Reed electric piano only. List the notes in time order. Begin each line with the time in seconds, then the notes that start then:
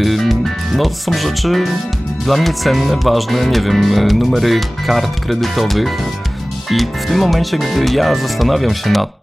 0.30 G3 D4 E4 F#4 B4
1.53 G3 D4 E4 F#4 B4
1.66 G3 D4 E4 F#4 B4
2.46 A3 C4 E4 F#4 B5
3.27 A3 C4 E4 F#4 A4
3.96 A3 C4 E4 F#4 D5
4.62 A3 D4 F4 G4 B4
5.85 A3 D4 F4 G4 B4
5.98 A3 D4 F4 G4 B4
6.79 A3 D4 E4 G4 C5
7.59 A3 D4 E4 G4 A4
8.29 A3 D4 E4 G4 E5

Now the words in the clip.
no, są rzeczy dla mnie cenne, ważne, nie wiem, numery kart kredytowych, i w tym momencie, gdy ja zastanawiam się nad